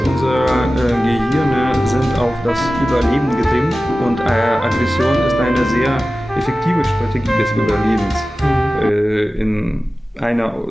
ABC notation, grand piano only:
X:1
M:3/4
L:1/8
Q:"Swing" 1/4=141
K:F
V:1 name="Grand piano"
[D,G,CE]2 [C,F,B,D] z3 | [D,G,CE]2 [D,G,CE] z3 | [C,F,B,D] z [A,DEF]3 z | [D,G,CE] z3 [D,G,CE] z |
[C,F,B,E]2 [D,G,CE] z3 | z4 z [E,A,DG] | z4 z [D,G,CF] |]